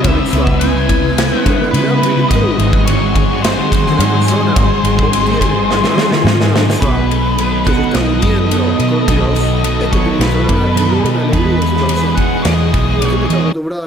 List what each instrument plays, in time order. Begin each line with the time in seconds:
Already playing: string machine E4 B5
0.04 fingered electric bass C#2, clean electric guitar C#3 G#3 B3 E4, distorted electric guitar C#3 G#3 C#4, string machine B4, lead electric guitar E5, kick, ride
0.19 muted clean electric guitar stroke
0.32 fingered electric bass C#2, clean electric guitar C#3 G#3 B3 E4, ride
0.47 distorted electric guitar G#3 C#4, kick
0.60 clean electric guitar C#3 G#3 B3, distorted electric guitar C#3 G#3 C#4, lead electric guitar G#5, ride
0.64 clean electric guitar E4
0.74 distorted electric guitar G#3 C#4, clean electric guitar G#3 B3 E4
0.89 distorted electric guitar C#3 G#3 C#4, kick, ride
1.02 clean electric guitar G#3 B3 E4, muted distorted electric guitar stroke
1.18 snare, ride
1.31 clean electric guitar G#3 B3 E4, distorted electric guitar G#3 C#4
1.41 lead electric guitar F#5
1.46 clean electric guitar C#3 G#3 B3 E4, kick, ride
1.59 clean electric guitar G#3 B3 E4, muted distorted electric guitar stroke
1.71 clean electric guitar C#3 G#3, distorted electric guitar C#3 G#3, fingered electric bass C#3, lead electric guitar B4, ride
1.76 clean electric guitar B3 E4, distorted electric guitar C#4
1.89 clean electric guitar G#3 B3 E4
2.02 distorted electric guitar C#3 G#3 C#4, clean electric guitar C#3 G#3 B3 E4, ride
2.16 distorted electric guitar G#3 C#4
2.29 fingered electric bass G#1, distorted electric guitar G#2 D#3 G#3, clean electric guitar G#2 D#3 F#3 C4, string machine G#4 F#5 C6, lead electric guitar D#5, kick, ride
2.34 clean electric guitar D#4
2.46 muted clean electric guitar stroke
2.58 fingered electric bass G#1, clean electric guitar D#3 F#3 C4 D#4, ride
2.73 distorted electric guitar D#3 G#3, kick
2.86 distorted electric guitar G#2 D#3 G#3, clean electric guitar G#2 D#3 F#3, lead electric guitar C#5, ride
2.90 clean electric guitar C4 D#4
3.00 distorted electric guitar D#3 G#3, clean electric guitar C4 D#4
3.05 clean electric guitar F#3
3.14 distorted electric guitar G#2 D#3 G#3, kick, ride
3.29 clean electric guitar C4 D#4, muted distorted electric guitar stroke
3.33 clean electric guitar F#3
3.42 lead electric guitar C5, snare, ride
3.57 distorted electric guitar D#3 G#3, clean electric guitar C4 D#4
3.61 clean electric guitar F#3
3.72 clean electric guitar D#3 F#3 C4 D#4, kick, ride
3.85 clean electric guitar C4 D#4, muted distorted electric guitar stroke, snare
3.89 clean electric guitar F#3
3.98 distorted electric guitar G#2 D#3 G#3, fingered electric bass G#2, clean electric guitar G#2 D#3 F#3 C4, ride
4.02 clean electric guitar D#4
4.14 clean electric guitar F#3 C4 D#4
4.27 distorted electric guitar G#2 D#3 G#3, clean electric guitar D#3 F#3 C4 D#4, ride
4.42 distorted electric guitar D#3 G#3
4.55 fingered electric bass G#1, clean electric guitar G#2 D#3 F#3 C4 D#4, distorted electric guitar G#2 D#3 G#3, string machine G#5, kick, ride
4.70 muted clean electric guitar stroke
4.83 fingered electric bass G#1, clean electric guitar D#3 F#3 C4 D#4, ride
4.98 distorted electric guitar D#3 G#3, kick
5.10 clean electric guitar G#2 D#3 F#3 C4 D#4, distorted electric guitar G#2 D#3 G#3, ride
5.25 distorted electric guitar D#3 G#3, clean electric guitar F#3 C4 D#4
5.39 distorted electric guitar G#2 D#3 G#3, kick, ride
5.53 clean electric guitar F#3 C4 D#4, muted distorted electric guitar stroke
5.71 snare
5.81 distorted electric guitar D#3 G#3, clean electric guitar C4 D#4, snare
5.85 clean electric guitar F#3
5.95 clean electric guitar D#3 F#3 C4 D#4, snare
6.10 clean electric guitar F#3 C4 D#4, muted distorted electric guitar stroke, snare
6.23 distorted electric guitar G#2 D#3 G#3, clean electric guitar G#2 D#3 F#3 C4 D#4, fingered electric bass G#2, snare
6.38 clean electric guitar F#3 C4 D#4, snare
6.51 distorted electric guitar G#2 D#3 G#3, clean electric guitar D#3 F#3 C4 D#4
6.56 snare
6.66 distorted electric guitar D#3 G#3, snare
6.79 fingered electric bass B1, clean electric guitar B2 D#3 F#3 B3 D#4 A4, distorted electric guitar B2 F#3 B3, string machine A4 D#5 B5, lead electric guitar B4, kick, ride
7.09 distorted electric guitar F#3 B3, ride
7.38 distorted electric guitar B2 F#3 B3, ride
7.64 clean electric guitar B2 D#3 F#3 B3 D#4 A4, distorted electric guitar F#3 B3, lead electric guitar F#5, kick, ride
7.94 fingered electric bass B1, distorted electric guitar B2 F#3 B3, lead electric guitar D#5, snare, ride
8.22 fingered electric bass F#2, distorted electric guitar F#3 B3, kick, ride
8.50 clean electric guitar B2 D#3 F#3 B3 D#4 A4, distorted electric guitar B2 F#3 B3, ride
8.78 fingered electric bass B2, distorted electric guitar F#3 B3, lead electric guitar D#5, ride
9.06 fingered electric bass B1, clean electric guitar B2 D#3 F#3 B3 D#4 A4, distorted electric guitar B2 F#3 B3, lead electric guitar D#5, kick, ride
9.36 distorted electric guitar F#3 B3, ride
9.64 distorted electric guitar B2 F#3 B3, lead electric guitar D#5, ride
9.91 clean electric guitar B2 D#3 F#3 B3 D#4 A4, distorted electric guitar F#3 B3, lead electric guitar C#5, kick, ride
10.20 fingered electric bass B1, distorted electric guitar B2 F#3 B3, lead electric guitar B4, snare, ride
10.49 fingered electric bass F#2, distorted electric guitar F#3 B3, kick, ride
10.75 clean electric guitar B2 D#3 F#3 B3 D#4 A4, distorted electric guitar B2 F#3 B3, ride
11.04 fingered electric bass B2, distorted electric guitar F#3 B3, ride
11.31 distorted electric guitar E2 B2 E3, fingered electric bass E2, clean electric guitar E3 G#3 B3 D#4 G#4, string machine G#4 G#5 D#6, lead electric guitar B4, kick, ride
11.60 distorted electric guitar B2 E3, ride
11.76 snare
11.88 distorted electric guitar E2 B2 E3, ride
12.15 distorted electric guitar B2 E3, clean electric guitar G#3 B3 D#4 G#4, lead electric guitar F#5, kick, ride
12.20 clean electric guitar E3
12.42 distorted electric guitar E2, fingered electric bass E2, lead electric guitar D#5, snare, ride
12.46 distorted electric guitar B2 E3
12.73 fingered electric bass B1, distorted electric guitar B2 E3, kick, ride
13.01 distorted electric guitar E2 B2 E3, clean electric guitar E3 G#3 B3 D#4 G#4, ride
13.06 lead electric guitar C#5
13.28 fingered electric bass E3, distorted electric guitar E3, lead electric guitar D#5, ride
13.33 distorted electric guitar B2